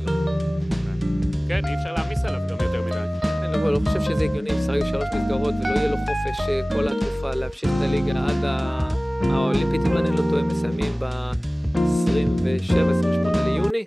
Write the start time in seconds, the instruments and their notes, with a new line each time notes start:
Already playing: fingered electric bass D#2
0.06 tine electric piano D3 F3 G4 A#4, ride
0.27 tine electric piano D5
0.40 ride
0.60 snare
0.70 fingered electric bass A#1, snare, hi-hat pedal, ride
1.01 tine electric piano F3 G3 D4, ride
1.22 kick, ride
1.33 fingered electric bass D2, ride
1.54 kick
1.64 tine electric piano F5, ride
1.85 muted fingered electric bass stroke
1.96 fingered electric bass C2, snare, hi-hat pedal, ride
2.16 kick
2.28 fingered electric bass F#2, tine electric piano D#5, ride
2.48 ride
2.59 fingered electric bass F2, tine electric piano C5, kick, ride
2.91 tine electric piano D#5, ride
3.13 snare
3.22 fingered electric bass D#2, tine electric piano D#5, snare, hi-hat pedal, ride
3.54 tine electric piano G3 G#3 D#4 D5, ride
3.75 kick, ride
3.85 fingered electric bass D2, tine electric piano D#5, kick, ride
4.07 tine electric piano C5
4.18 kick, ride
4.38 muted fingered electric bass stroke
4.48 fingered electric bass C#2, tine electric piano F3 B3 D#4 C#5, snare, hi-hat pedal, ride
4.81 fingered electric bass G1, tine electric piano D#5, ride
5.01 tine electric piano F5, ride
5.12 fingered electric bass F#1, tine electric piano G#3 A#3 D#4, ride
5.45 ride
5.62 tine electric piano F#5, snare, ride
5.75 fingered electric bass G#1, snare, hi-hat pedal, ride
6.06 tine electric piano G#5, ride
6.27 ride
6.38 fingered electric bass F1, tine electric piano D#5, ride
6.70 tine electric piano G#3 A#3 D#4 C#5, ride
6.89 tine electric piano A#4, muted fingered electric bass stroke, ride
7.01 fingered electric bass F#1, snare, hi-hat pedal, ride
7.32 ride
7.53 muted fingered electric bass stroke, ride
7.63 fingered electric bass A#1, tine electric piano D3 G3 C4 F4, flugelhorn C4, kick, crash, ride
7.97 ride
8.09 flugelhorn G4
8.18 flugelhorn F4, snare
8.27 fingered electric bass D2, snare, hi-hat pedal, ride
8.59 flugelhorn D#4, ride
8.79 kick, ride
8.90 fingered electric bass C2, kick, ride
8.95 flugelhorn A#4
9.21 tine electric piano C#3 G3 C4 F4, kick, ride
9.27 tine electric piano D3
9.46 flugelhorn G#4
9.54 fingered electric bass A#1, snare, hi-hat pedal, ride
9.58 flugelhorn A#4
9.84 fingered electric bass D#2, tine electric piano F3 A#3 D#4 F#4, kick, ride
9.90 tine electric piano G4, flugelhorn C5
10.06 flugelhorn A#4, ride
10.17 ride
10.50 ride
10.71 snare
10.80 fingered electric bass A#1, snare, hi-hat pedal, ride
11.11 ride
11.33 kick, ride
11.43 fingered electric bass D2, ride
11.64 kick
11.75 tine electric piano F3 A#3 D#4 F4, ride
11.96 muted fingered electric bass stroke
12.06 fingered electric bass C2, snare, hi-hat pedal, ride
12.27 kick
12.38 fingered electric bass F#2, ride
12.59 ride
12.69 fingered electric bass F2, tine electric piano F3 A#3 D#4 F#4, flugelhorn C5, kick, ride
12.78 tine electric piano G4
13.03 flugelhorn D5, ride
13.23 flugelhorn D#5, snare
13.33 fingered electric bass D2, snare, hi-hat pedal, ride
13.57 flugelhorn G#4
13.64 ride